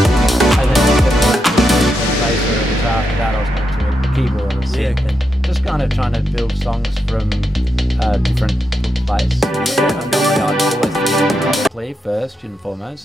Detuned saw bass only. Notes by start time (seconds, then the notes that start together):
0.05 B1
0.40 B1
0.75 B1
1.11 B1
1.58 B1
1.69 B1
1.93 G1
3.80 C2
5.68 G1
7.55 B1